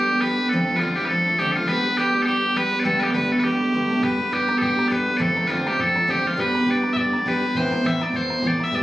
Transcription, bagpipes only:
0.00 0.21 G4 medium
0.21 0.49 B4 medium
0.49 0.76 A4 medium
0.76 0.96 F4 medium
0.76 0.79 B4 medium
0.96 1.04 G4 medium
1.04 1.39 A4 medium
1.04 1.08 B4 medium
1.39 1.51 G4 medium
1.51 1.68 F4 medium
1.51 1.55 A4 medium
1.68 1.97 B4 loud
1.97 2.22 G4 medium
2.22 2.57 G4 medium
2.22 2.25 A4 medium
2.57 2.80 B4 medium
2.80 2.84 D5 medium
2.84 3.00 A4 medium
3.00 3.11 G4 medium
3.00 3.03 B4 medium
3.11 3.32 B4 medium
3.11 3.14 D5 medium
3.32 3.39 A4 medium
3.39 3.43 B4 medium
3.43 4.03 G4 medium
4.03 4.33 B4 medium
4.33 4.58 G4 medium
4.58 4.62 A4 medium
4.62 4.88 G4 medium
4.88 4.92 D5 medium
4.92 5.17 B4 medium
5.17 5.21 D5 medium
5.21 5.47 A4 medium
5.47 5.67 F4 medium
5.47 5.50 B4 medium
5.67 5.80 G4 medium
5.80 6.10 A4 medium
6.10 6.27 G4 medium
6.27 6.40 F4 medium
6.40 6.71 B4 medium
6.71 6.93 D5 medium
6.93 6.97 E5 medium
6.97 7.28 D5 medium
7.28 7.57 B4 medium
7.57 7.86 C5 medium
7.86 8.03 E5 medium
8.03 8.16 D5 medium
8.16 8.47 C5 medium
8.47 8.64 D5 medium
8.64 8.75 E5 medium
8.75 8.83 D5 medium

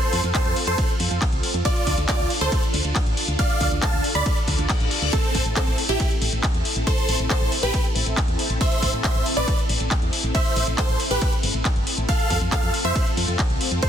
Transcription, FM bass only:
0.13 0.21 F2 medium
0.24 0.32 F2 medium
0.46 0.54 F2 medium
0.67 0.76 F2 medium
1.00 1.08 F2 loud
1.11 1.19 F2 medium
1.32 1.41 C2 medium
1.54 1.63 F2 medium
1.87 1.95 D2 loud
1.98 2.06 D2 medium
2.19 2.28 D2 medium
2.41 2.50 D2 medium
2.74 2.82 D2 loud
2.85 2.93 D2 medium
3.06 3.15 A1 medium
3.28 3.36 D2 medium
3.61 3.69 D2 medium
3.72 3.80 D2 medium
3.93 4.02 D2 medium
4.15 4.23 D2 medium
4.48 4.56 D2 medium
4.59 4.67 D2 medium
4.80 4.89 A1 medium
5.02 5.10 D2 medium
5.35 5.43 A1 loud
5.46 5.54 A1 medium
5.67 5.76 A1 medium
5.89 5.97 A1 medium
6.22 6.30 A1 loud
6.33 6.41 A1 medium
6.54 6.63 E2 medium
6.76 6.84 A1 medium
7.09 7.17 A1 medium
7.20 7.28 A1 medium
7.41 7.50 A1 medium
7.63 7.71 A1 medium
7.96 8.04 A1 loud
8.06 8.15 A1 medium
8.28 8.37 E2 medium
8.50 8.58 A1 medium
8.83 8.91 A1 medium
8.93 9.02 A1 medium
9.15 9.23 A1 medium
9.37 9.45 A1 medium
9.69 9.78 A1 medium
9.80 9.89 A1 medium
10.02 10.10 E2 medium
10.24 10.32 A1 medium
10.56 10.65 A1 loud
10.67 10.76 A1 medium
10.89 10.97 A1 medium
11.11 11.19 A1 medium
11.43 11.52 G1 loud
11.54 11.63 A1 medium
11.76 11.84 G1 medium
11.98 12.06 A1 medium
12.30 12.39 F2 loud
12.41 12.49 F2 medium
12.63 12.71 F2 medium
12.85 12.93 F2 medium
13.17 13.26 F2 loud
13.28 13.36 F2 medium
13.50 13.58 C2 medium
13.72 13.80 F2 medium

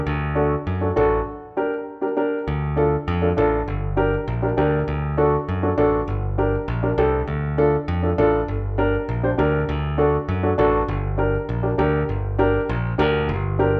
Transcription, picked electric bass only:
0.07 0.55 D2 medium
0.67 0.91 F#2 medium
0.97 1.21 A1 loud
2.48 2.96 D2 medium
3.08 3.32 F2 medium
3.38 3.62 A1 loud
3.68 4.16 G1 medium
4.28 4.52 A#1 medium
4.58 4.82 D2 medium
4.88 5.36 D2 medium
5.49 5.72 F#2 medium
5.78 6.02 A1 medium
6.08 6.56 G1 medium
6.68 6.92 A#1 medium
6.98 7.22 C2 medium
7.28 7.76 D2 medium
7.88 8.12 F2 medium
8.18 8.42 A1 medium
8.48 8.96 G1 medium
9.09 9.33 A#1 medium
9.39 9.63 D2 medium
9.69 10.17 D2 medium
10.29 10.53 F#2 medium
10.59 10.83 A1 loud
10.88 11.37 G1 medium
11.49 11.73 A#1 medium
11.79 12.03 D2 medium
12.09 12.57 G1 medium
12.69 12.93 A#1 loud
12.99 13.30 D2 loud
13.29 13.77 G1 medium

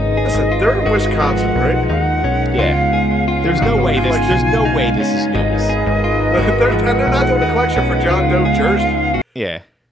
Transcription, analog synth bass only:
0.00 0.32 G#1 loud
0.35 0.84 G#1 medium
0.86 1.52 G#1 medium
1.56 1.88 B1 medium
1.90 2.23 D#2 medium
2.24 2.57 B1 medium
2.59 3.58 C#2 medium
3.62 4.28 G#1 loud
4.31 4.97 B1 medium
5.35 5.84 G#1 loud
5.87 6.36 G#1 medium
6.38 7.04 G#1 medium
7.07 7.43 B1 medium
7.42 7.74 D#2 medium
7.76 8.09 B1 medium
8.10 9.15 C#2 medium
9.14 9.22 G#1 medium

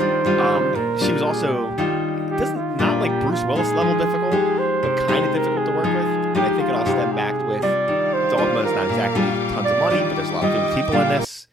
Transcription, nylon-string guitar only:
0.00 0.73 D#3 medium
0.00 0.21 G3 medium
0.00 0.21 D4 medium
0.00 0.21 F4 medium
0.26 0.76 G3 medium
0.26 0.76 D4 medium
0.26 0.76 F4 medium
0.75 1.74 A#2 medium
1.01 1.73 G3 medium
1.01 1.73 D4 medium
1.01 1.73 F4 medium
1.78 2.77 D#3 medium
1.78 2.46 G3 soft
1.78 2.46 D4 medium
1.78 2.46 F4 medium
2.79 3.78 A#2 medium
2.79 3.29 G3 medium
2.79 3.30 D4 medium
2.79 3.30 F4 medium
3.56 4.02 G#3 medium
3.56 4.02 D#4 medium
3.81 4.80 F3 medium
4.32 5.03 G#3 medium
4.32 5.04 D#4 medium
4.32 5.04 G4 medium
4.83 5.81 C3 medium
5.08 5.80 G#3 medium
5.08 5.80 D#4 medium
5.08 5.80 G4 medium
5.84 6.83 F3 medium
5.84 6.30 G#3 soft
5.84 6.31 D#4 medium
6.35 6.81 G#3 medium
6.35 6.82 D#4 medium
6.35 6.82 G4 medium
6.86 7.85 C3 medium
6.86 7.36 G#3 medium
6.86 7.36 D#4 medium
6.86 7.37 G4 medium
7.62 8.34 G3 medium
7.62 8.34 D4 medium
7.62 8.34 F4 medium
7.88 8.87 D#3 medium
8.38 9.10 G3 medium
8.38 9.10 D4 medium
8.38 9.10 F4 medium
8.89 9.88 A#2 medium
9.15 9.87 G3 medium
9.15 9.87 D4 medium
9.15 9.87 F4 medium
9.90 10.90 D#3 medium
9.90 10.37 G3 medium
9.90 10.37 D4 medium
9.90 10.38 F4 medium
10.42 10.74 G3 medium
10.42 10.75 F4 medium
10.92 11.25 A#2 medium
10.92 11.25 G3 medium
10.92 11.25 D4 medium
10.92 11.25 F4 medium

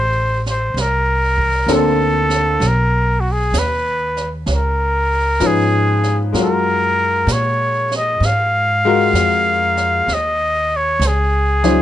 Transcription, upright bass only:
0.00 0.72 A1 medium
0.74 1.64 C2 medium
1.67 2.57 D2 medium
2.60 3.50 B1 medium
3.52 4.43 D#2 medium
4.47 5.37 C#2 medium
5.40 6.31 G#2 medium
6.33 7.24 F#2 medium
7.27 8.18 A#2 medium
8.20 9.11 G#2 medium
9.13 10.04 F2 medium
10.07 10.97 D#2 medium
10.99 11.81 C#2 medium

